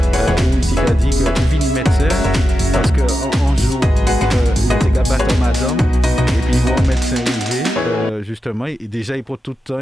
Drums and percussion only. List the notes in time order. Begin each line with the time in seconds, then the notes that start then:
0.03 closed hi-hat
0.13 closed hi-hat, open hi-hat
0.28 snare, closed hi-hat
0.38 kick, snare, closed hi-hat
0.52 closed hi-hat
0.63 closed hi-hat, open hi-hat
0.77 closed hi-hat
0.87 kick, closed hi-hat
1.01 closed hi-hat
1.12 closed hi-hat, open hi-hat
1.26 closed hi-hat
1.36 kick, snare, closed hi-hat
1.51 closed hi-hat
1.61 closed hi-hat, open hi-hat
1.75 closed hi-hat
1.86 kick, closed hi-hat
2.00 closed hi-hat
2.10 open hi-hat
2.24 closed hi-hat
2.35 kick, snare, closed hi-hat
2.49 snare, closed hi-hat
2.59 closed hi-hat, open hi-hat
2.74 closed hi-hat
2.84 kick, closed hi-hat
2.98 closed hi-hat
3.09 closed hi-hat, open hi-hat
3.23 closed hi-hat
3.33 kick, snare, closed hi-hat
3.47 closed hi-hat
3.58 closed hi-hat, open hi-hat
3.72 closed hi-hat
3.82 kick, closed hi-hat
3.96 closed hi-hat
4.07 closed hi-hat, open hi-hat
4.21 snare, closed hi-hat
4.31 kick, snare, closed hi-hat
4.46 closed hi-hat
4.56 closed hi-hat, open hi-hat
4.70 closed hi-hat
4.81 kick, closed hi-hat
4.95 closed hi-hat
5.05 closed hi-hat, open hi-hat
5.19 closed hi-hat
5.30 kick, snare, closed hi-hat
5.44 closed hi-hat
5.54 snare, closed hi-hat, open hi-hat
5.69 closed hi-hat
5.79 kick, closed hi-hat
5.93 closed hi-hat
6.04 closed hi-hat, open hi-hat
6.18 closed hi-hat
6.28 kick, snare, closed hi-hat
6.42 snare, closed hi-hat
6.53 closed hi-hat, open hi-hat
6.67 closed hi-hat
6.77 kick, snare, closed hi-hat
6.84 snare, closed hi-hat
6.92 snare, closed hi-hat
6.97 snare, closed hi-hat
7.02 snare, closed hi-hat, open hi-hat
7.16 snare, closed hi-hat
7.26 snare, closed hi-hat
7.34 snare, closed hi-hat
7.41 snare, closed hi-hat
7.46 snare, closed hi-hat
7.51 snare, closed hi-hat, open hi-hat
7.65 snare, closed hi-hat
8.00 open hi-hat, shaker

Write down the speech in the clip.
hein, où il a dit qu'il vient y médecin parce que en, en jour, il était qu'à battre en madame. Et puis, il un médecin arrivé, euh, justement, et déjà, il prend tout le temps,